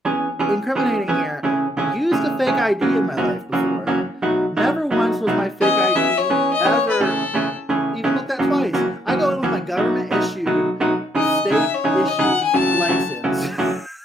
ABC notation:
X:1
M:4/4
L:1/16
Q:"Swing" 1/4=173
K:E
V:1 name="Fiddle"
z16 | z16 | z16 | z16 |
d4 e2 c4 d2 c2 B2 | A6 z8 z2 | z16 | z16 |
d4 e2 c4 d2 f2 g2 | a6 z8 z2 |]
V:2 name="Hollow-body jazz guitar"
[E,B,CG]2 z2 [E,B,CG] z3 [E,B,CG]2 z2 [E,B,CG] z3 | [A,,C,E,A,CG]2 z2 [A,,C,E,A,CG] z3 [A,,C,E,A,CG]2 z2 [A,,C,E,A,CG] z3 | [F,,C,E,^A,CF]2 z2 [F,,C,E,A,CF] z3 [F,,C,E,A,CF]2 z2 [F,,C,E,A,CF] z3 | [B,,F,A,DF]2 z2 [B,,F,A,DF] z3 [B,,F,A,DF]2 z2 [B,,F,A,DF] z3 |
[E,B,CG]2 z2 [E,B,CG] z3 [E,B,CG]2 z2 [E,B,CG] z3 | [A,,C,E,A,CG]2 z2 [A,,C,E,A,CG] z3 [A,,C,E,A,CG]2 z2 [A,,C,E,A,CG] z3 | [F,,C,E,^A,CF]2 z2 [F,,C,E,A,CF] z3 [F,,C,E,A,CF]2 z2 [F,,C,E,A,CF] z3 | [B,,F,A,DF]2 z2 [B,,F,A,DF] z3 [B,,F,A,DF]2 z2 [B,,F,A,DF] z3 |
[C,E,DG]2 z2 [C,E,DG] z3 [C,E,DG]2 z2 [C,E,DG] z3 | [F,,C,E,A,CF]2 z2 [F,,C,E,A,CF] z3 [F,,C,E,A,CF]2 z2 [F,,C,E,A,CF] z3 |]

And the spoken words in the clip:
incriminating here. Used a fake ID in my life before. Never once was my fake ID ever even looked at twice. I go in with my government issued, state issued license.